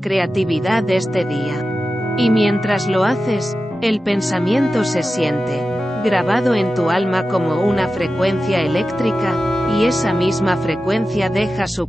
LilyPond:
<<
  \new Staff \with { instrumentName = "Clarinet" } { \time 4/4 \key b \major \tempo 4 = 62 dis''4 fis''8 fis''4. e''8 r8 | r8 fis''4 fis''4 fis''4 fis''8 | gis''8 gis''4 gis''4 gis''4 gis''8 | }
  \new Staff \with { instrumentName = "Alto saxophone" } { \time 4/4 \key b \major fis'4 dis'4 e'8 fis'8 gis'8 r8 | r8 dis''4 dis''4 dis''4 dis''8 | cis''8 cis''4 cis''4 cis''4 cis''8 | }
  \new Staff \with { instrumentName = "Tenor saxophone" } { \time 4/4 \key b \major b2 gis4 gis8 r8 | dis'4 b8. cis'16 b8. gis16 ais16 b8. | cis'8. dis'16 e'2~ e'8 r8 | }
  \new Staff \with { instrumentName = "Bass clarinet" } { \clef bass \time 4/4 \key b \major b,2.~ b,8 r8 | b,4 b,4 b,4 b,4 | b,4 b,4 b,4 b,4 | }
>>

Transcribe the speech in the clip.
creatividad de este día. Y mientras lo haces, el pensamiento se siente, grabado en tu alma como una frecuencia eléctrica, y esa misma frecuencia deja su